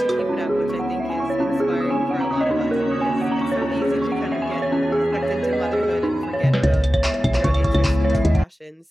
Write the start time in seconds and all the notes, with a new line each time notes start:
0.09 F#4, closed hi-hat, claves, shaker
0.19 C#4 C#5
0.29 C#4
0.40 C#5
0.49 G#4
0.70 C#6
0.80 F#5
1.00 E5
1.10 G#5
1.20 C#6
1.30 C#5
1.40 C#4
1.50 C#5
1.60 G#4
1.80 D#6
1.91 G#5
2.11 F#5
2.21 A#5
2.31 D#6
2.41 D#5
2.51 D#4
2.61 D#5
2.71 A#4
2.91 D#6
3.01 G#5
3.21 F#5
3.31 A#5
3.41 C#6
3.52 C#5
3.62 C#4
3.72 C#5
3.82 G#4
4.02 C#6
4.12 F#5
4.32 E5
4.42 G#5
4.52 C#6
4.62 C#5
4.72 C#4
4.82 C#5
4.92 G#4
5.13 G#5
5.23 C#5
5.43 B4
5.53 D#5
5.63 G#5
5.73 G#4
5.83 G#4
5.93 G#4
6.03 D#4
6.23 G#5
6.33 C#5
6.43 mid tom
6.53 B4, snare
6.63 C#2 G#3 G#4 C#5, closed hi-hat
6.74 kick, closed hi-hat
6.84 closed hi-hat, claves
6.94 C#5, kick, closed hi-hat, claves
7.04 E5, clap, closed hi-hat
7.14 C#5, closed hi-hat
7.24 B1 E5, kick, closed hi-hat, claves
7.34 C#5, clap, closed hi-hat, shaker
7.44 C#2 C#6, kick, closed hi-hat
7.54 C#5, closed hi-hat, claves
7.64 C#6, kick, closed hi-hat
7.74 C#2 C#5, closed hi-hat, claves
7.84 kick, clap, closed hi-hat
8.04 C#5
8.10 closed hi-hat
8.15 E5, kick, closed hi-hat, shaker
8.25 D#2 D#5, closed hi-hat
8.35 F#5, kick, closed hi-hat